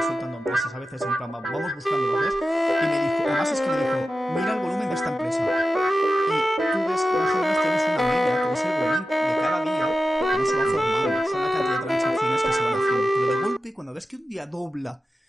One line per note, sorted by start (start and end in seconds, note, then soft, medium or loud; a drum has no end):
0.00 0.46 E4 loud
0.05 muted clean electric guitar stroke soft
0.18 muted clean electric guitar stroke soft
0.33 muted clean electric guitar stroke soft
0.46 0.66 D4 medium
0.46 0.60 G4 loud
0.46 0.58 B4 loud
0.60 muted clean electric guitar stroke soft
0.88 muted clean electric guitar stroke soft
1.00 1.17 D4 medium
1.00 1.15 G4 medium
1.00 1.14 B4 medium
1.15 muted clean electric guitar stroke soft
1.29 muted clean electric guitar stroke soft
1.43 1.56 E4 medium
1.43 1.57 G4 medium
1.43 1.57 B4 medium
1.57 1.70 E4 medium
1.57 1.70 G4 medium
1.57 1.70 B4 medium
1.73 muted clean electric guitar stroke medium
1.86 2.37 G4 loud
2.00 muted clean electric guitar stroke soft
2.13 2.29 E4 medium
2.13 2.27 G4 medium
2.13 2.26 B4 medium
2.28 muted clean electric guitar stroke soft
2.40 3.27 E4 loud
2.40 muted clean electric guitar stroke soft
2.56 muted clean electric guitar stroke soft
2.68 2.84 E4 medium
2.68 2.83 G4 medium
2.68 2.82 B4 medium
2.83 muted clean electric guitar stroke medium
3.11 muted clean electric guitar stroke soft
3.24 3.55 D4 medium
3.24 3.40 E4 medium
3.24 3.39 G4 medium
3.24 3.38 B4 medium
3.40 muted clean electric guitar stroke soft
3.52 4.08 C4 loud
3.52 muted clean electric guitar stroke soft
3.67 3.79 E4 medium
3.67 3.80 G4 medium
3.67 3.80 B4 medium
3.80 3.93 E4 medium
3.80 3.93 G4 medium
3.80 3.93 B4 medium
3.95 muted clean electric guitar stroke soft
4.08 5.15 B3 medium
4.22 muted clean electric guitar stroke soft
4.35 4.51 E4 loud
4.35 4.50 G4 loud
4.35 4.49 B4 loud
4.51 muted clean electric guitar stroke soft
4.63 muted clean electric guitar stroke soft
4.77 muted clean electric guitar stroke soft
4.90 5.07 E4 medium
4.90 5.05 G4 medium
4.90 5.04 B4 medium
5.05 muted clean electric guitar stroke soft
5.19 5.76 E4 medium
5.33 muted clean electric guitar stroke soft
5.47 5.63 E4 medium
5.47 5.61 G4 loud
5.47 5.60 B4 loud
5.61 muted clean electric guitar stroke soft
5.74 5.91 D#4 medium
5.74 5.91 F#4 loud
5.74 5.89 A4 loud
5.74 5.88 B4 loud
5.89 6.32 G4 loud
5.89 muted clean electric guitar stroke medium
6.02 6.15 D#4 medium
6.02 6.15 A4 medium
6.02 6.16 B4 medium
6.17 6.29 D#4 medium
6.17 6.29 A4 medium
6.17 6.29 B4 medium
6.31 6.58 A4 loud
6.45 muted clean electric guitar stroke soft
6.57 6.74 D#4 loud
6.57 6.89 E4 medium
6.57 6.72 A4 loud
6.57 6.71 B4 loud
6.72 muted clean electric guitar stroke soft
6.85 7.44 F#4 loud
6.85 muted clean electric guitar stroke soft
7.00 muted clean electric guitar stroke soft
7.14 7.29 D#4 medium
7.14 7.28 A4 medium
7.14 7.28 B4 medium
7.29 7.40 D#4 medium
7.29 7.40 A4 medium
7.29 7.40 B4 medium
7.41 7.98 D#4 loud
7.41 muted clean electric guitar stroke soft
7.55 7.67 D#4 medium
7.55 7.68 A4 medium
7.55 7.68 B4 medium
7.68 muted clean electric guitar stroke soft
7.83 muted clean electric guitar stroke soft
7.96 8.56 B3 loud
7.96 8.13 D#4 medium
7.96 8.12 A4 medium
7.96 8.11 B4 medium
8.12 muted clean electric guitar stroke soft
8.25 8.38 D#4 medium
8.25 8.38 A4 medium
8.25 8.38 B4 medium
8.40 8.52 D#4 soft
8.40 8.52 A4 medium
8.40 8.51 B4 medium
8.54 8.94 D#4 loud
8.68 muted clean electric guitar stroke medium
8.81 8.97 D#4 medium
8.81 8.95 A4 loud
8.81 8.94 B4 loud
8.95 muted clean electric guitar stroke soft
9.08 9.62 D#4 loud
9.08 muted clean electric guitar stroke soft
9.24 muted clean electric guitar stroke medium
9.37 9.53 D#4 medium
9.37 9.51 A4 medium
9.37 9.50 B4 medium
9.51 muted clean electric guitar stroke medium
9.65 10.24 D#4 loud
9.65 muted clean electric guitar stroke soft
9.79 9.91 D#4 medium
9.79 9.91 A4 medium
9.79 9.92 B4 medium
9.92 muted clean electric guitar stroke soft
10.07 muted clean electric guitar stroke soft
10.20 10.41 C4 medium
10.20 10.39 F#4 loud
10.20 10.35 G4 medium
10.20 10.34 B4 loud
10.35 10.79 G4 loud
10.35 muted clean electric guitar stroke medium
10.48 10.61 C4 medium
10.48 10.61 G4 medium
10.48 10.62 B4 medium
10.63 10.75 C4 medium
10.63 10.75 G4 medium
10.63 10.75 B4 medium
10.78 11.08 A4 loud
10.90 muted clean electric guitar stroke medium
11.03 11.20 C4 medium
11.03 11.28 E4 medium
11.03 11.18 G4 medium
11.03 11.17 B4 loud
11.18 muted clean electric guitar stroke soft
11.27 11.35 G4 medium
11.31 11.76 F#4 loud
11.31 muted clean electric guitar stroke soft
11.46 muted clean electric guitar stroke medium
11.59 11.75 C4 medium
11.59 11.74 G4 medium
11.59 11.74 C5 medium
11.75 11.86 C4 medium
11.75 11.86 G4 medium
11.75 11.86 B4 medium
11.88 12.19 E4 loud
11.88 muted clean electric guitar stroke soft
12.02 12.15 C4 medium
12.02 12.15 G4 medium
12.02 12.15 B4 medium
12.16 12.75 A4 loud
12.16 muted clean electric guitar stroke medium
12.31 muted clean electric guitar stroke soft
12.44 12.60 C4 medium
12.44 12.59 G4 medium
12.44 12.58 B4 loud
12.59 muted clean electric guitar stroke soft
12.72 12.85 C4 medium
12.72 12.86 G4 medium
12.72 13.57 G4 loud
12.72 12.86 B4 medium
12.87 12.99 C4 medium
12.87 12.99 G4 medium
12.87 12.98 B4 medium
13.15 muted clean electric guitar stroke soft
13.28 13.44 C4 medium
13.28 13.43 G4 loud
13.28 13.41 B4 loud
13.43 muted clean electric guitar stroke medium